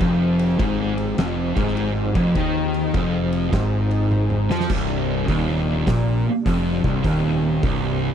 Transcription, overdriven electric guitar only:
0.01 F2
0.59 G#2
1.18 F2
1.57 G#2
2.16 F2
2.36 D#3
2.95 F2
3.53 G#2
4.51 F3
4.71 C2
5.29 D#2
5.88 A#2
6.46 F2
6.85 C2
7.05 D#2
7.64 C2

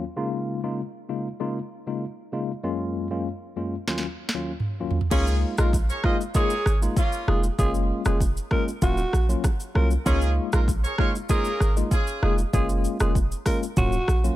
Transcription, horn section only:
5.11 C#4 F4 G#4
5.58 C#4 F4 A#4
5.89 G#4 A#4 C#5
6.04 G#4 C5 D#5
6.35 G#4 A#4 C#5
6.97 A#3 C#4 F4
10.06 C#4 F4 G#4
10.53 C#4 F4 A#4
10.84 G#4 A#4 C#5
10.99 G#4 A#4 C#5
11.29 C#4 F4 A#4
11.91 C#4 F4 G#4

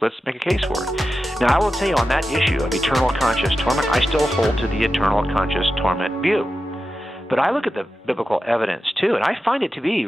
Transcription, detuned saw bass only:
0.75 F#1
0.87 F#1
1.24 F#1
1.37 F#1
1.61 F#1
1.73 F#1
1.86 F#1
2.10 F#1
2.35 F#2
2.72 F#1
2.84 F#1
3.21 F#1
3.33 F#1
3.58 F#1
3.70 F#1
3.82 F#1
4.07 F#1
4.32 F#2
4.44 F#1

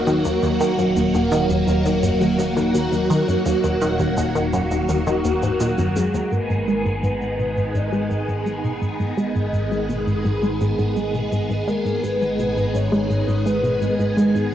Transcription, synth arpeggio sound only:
0.07 D#3
0.25 D#2
0.42 D#2
0.61 D#3
0.78 F#2
0.96 D#2
1.14 D#2
1.32 D#3
1.50 D#2
1.67 D#2
1.85 D#3
2.03 F#2
2.21 D#2
2.39 D#2
2.57 D#3
2.74 D#2
2.92 D#2
3.10 D#3
3.28 F#2
3.46 D#2
3.64 D#2
3.82 D#3
4.00 D#2
4.17 D#2
4.35 D#3
4.53 F#2
4.71 D#2
4.89 D#2
5.07 D#3
5.25 D#2
5.43 G#2
5.60 A#2
5.78 F#2
5.96 F#2
6.14 D#2
6.32 G#2
6.50 G#2
6.68 G#3
6.86 G#2
7.03 G#2
7.21 G#3
7.39 B2
7.57 G#2
7.75 G#2
7.92 G#3
8.10 G#2
8.28 G#2
8.46 G#3
8.64 B2
8.81 G#2
9.00 G#2
9.17 G#3
9.35 G#2
9.53 G#2
9.71 G#3
9.89 B2
10.07 G#2
10.25 G#2
10.43 G#3
10.61 G#2
10.79 G#2
10.97 G#3
11.14 B2
11.32 G#2
11.50 G#2
11.68 G#3
11.85 G#2
12.04 G#2
12.21 G#3
12.39 B2
12.57 G#2
12.74 G#2
12.92 G#3
13.10 G#2
13.28 G#2
13.46 G#3
13.64 B2
13.81 G#2
14.00 G#2
14.17 G#3
14.35 G#2

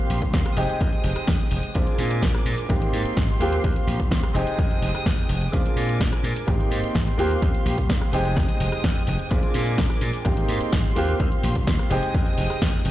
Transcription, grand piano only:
Already playing: A#3 C4 F4 G4
0.57 G#3 C4 D#4 G4
1.75 G#3 C4 D4 F4
2.69 A#3 C4 D#4 G4
3.40 A#3 C4 F4 G4
4.34 G#3 C4 D#4 G4
5.52 G#3 C4 D4 F4
6.47 A#3 C4 D#4 G4
7.18 A#3 C4 F4 G4
8.12 G#3 C4 D#4 G4
9.30 G#3 C4 D4 F4
10.25 A#3 C4 D#4 G4
10.96 A#3 C4 F4 G4
11.90 G#3 C4 D#4 G4

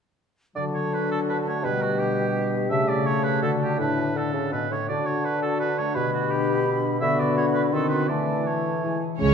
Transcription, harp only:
0.57 D3
0.75 D4
0.93 F#4
1.11 A4
1.29 F#4
1.46 A3
1.64 B2
1.82 D4
2.00 G4
2.19 B4
2.36 G4
2.54 B3
2.71 C#3
2.88 E4
3.07 G4
3.24 A4
3.42 D3
3.61 F#4 A4
3.80 A2
3.97 D4
4.16 E4
4.34 A4
4.52 A2
4.71 E4 A4
4.89 D3
5.08 D4
5.26 F#4
5.62 F#4
5.79 A3
5.96 B2
6.13 D4
6.31 G4
6.49 B4
6.67 G4
6.84 B3
7.02 D3
7.19 D4
7.37 F#4
7.55 B4
7.74 D#3
7.92 F#4 A4
8.11 E3
8.30 E4
8.48 A4
8.66 E4
8.85 E3
9.03 E4 G#4
9.22 A2

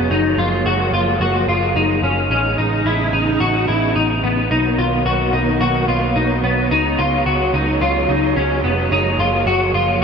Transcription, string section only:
Already playing: F#3 G#3
0.11 F3 A#3
2.31 C#3 B3 D#4
4.51 D#3 F#3 A#3
6.71 C#3 G#3
8.91 F3 A#3

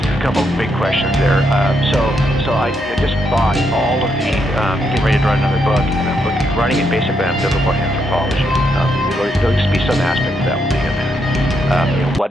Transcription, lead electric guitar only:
0.85 F5
1.65 D#5
1.96 C5
2.78 D#5
3.25 G5
3.56 F5
4.82 G5
6.40 F5
7.21 F5
8.00 D#5
8.32 C5
9.12 D#5
9.90 D#5
10.41 F5
10.72 D#5
11.22 D#5

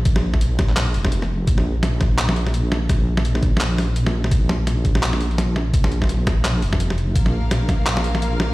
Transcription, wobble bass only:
0.06 A#1
0.95 F1
1.48 A#1
2.89 A#1
4.32 A#1
5.74 A#1
6.62 F1
7.16 A#1

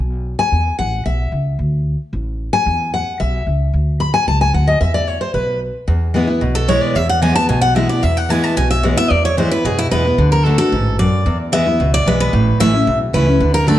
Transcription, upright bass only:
0.00 B1
0.52 E2
0.79 A1
1.06 B1
1.32 C#2
1.59 D2
2.13 A1
2.66 E2
3.20 B1
3.47 C#2
3.73 D2
4.27 C#2
4.54 D2
4.81 E2
5.34 B1
5.88 E2
6.42 B1
6.95 E2
7.50 B1
8.03 E2
8.57 B1
9.10 E2
9.65 F#2
9.92 E2
10.18 D2
10.72 A1
11.26 E2
11.79 C#2
12.06 B1
12.33 A1
12.60 A1
12.87 B1
13.14 C#2
13.40 D2

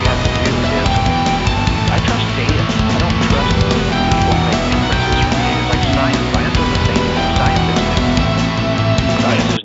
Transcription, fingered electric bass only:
0.06 E1
0.46 E1
0.67 E1
0.86 E1
1.06 E2
1.27 E1
1.48 G1
1.67 A1
2.09 A1
2.29 A1
2.49 A1
2.71 A2
2.91 A1
3.11 A1
3.31 E1
3.72 E1
3.92 E1
4.11 E1
4.32 E2
4.52 E1
4.72 B1
4.92 B1
5.33 B1
5.54 B1
5.73 B1
5.94 B2
6.15 B1
6.35 D#2
6.55 E1
6.96 E1
7.17 E1
7.36 E1
7.57 E2
7.78 E1
7.97 E1
8.18 A1
8.59 A1
8.79 A1
8.99 A1
9.20 A2
9.40 A1

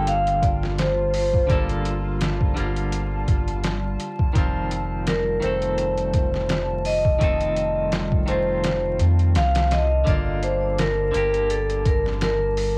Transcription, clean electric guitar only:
Already playing: D3 G3 A#3 A4
1.47 D3 G3 A#3
1.52 A4
2.54 D3 G3 A#3
2.60 F4
4.33 D#3 F3 C4
4.38 F4
5.40 D#3 A3 C4
5.45 A4
7.19 D#3 A3 C4
7.24 A4
8.26 D#3 A3 C4
8.31 F4
10.04 D3 A#3
10.09 F4
11.11 D3 A#3
11.17 G4

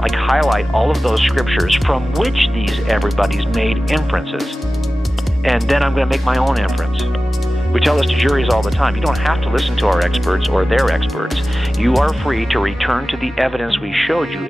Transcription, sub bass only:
0.09 A#1
0.74 C#2
1.38 A#1
1.82 A#1
2.25 A#1
3.54 A#1
4.62 A#1
5.27 B1
5.70 B1
6.99 B1
7.64 D#2
8.29 B1
8.72 B1
9.15 B1
10.45 B1
11.31 B1

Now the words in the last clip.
like highlight all of those scriptures from which these everybody's made inferences. And then i'm going to make my own inference we tell this to juries all the time. You don't have to listen to our experts or their experts. You are free to return to the evidence we showed you